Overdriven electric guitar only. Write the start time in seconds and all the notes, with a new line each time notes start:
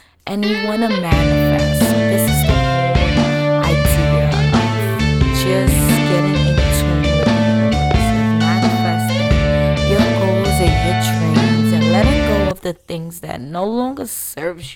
1.12 D3 D4
1.59 D3
1.81 A3 A4
2.27 D3
2.50 C4 C5
2.96 D3 D4
3.17 D4 D5
3.64 D3
3.86 D3 D4
4.33 D3
4.54 A3 A4
5.00 D3
5.21 C4 C5
5.68 D3 D4
5.89 D4 D5
6.37 D3
6.59 D3 D4
7.06 D3
7.27 A3 A4
7.73 D3
7.95 A3 A4
9.31 D3 D4
9.77 D3
9.99 A3 A4
10.45 D3
10.67 A3 A4
12.03 D3 D4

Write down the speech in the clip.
And you want to manifest. So, this is the whole idea of just getting in tune with the universe is manifesting your goals and your dreams and letting go of the things that no longer serves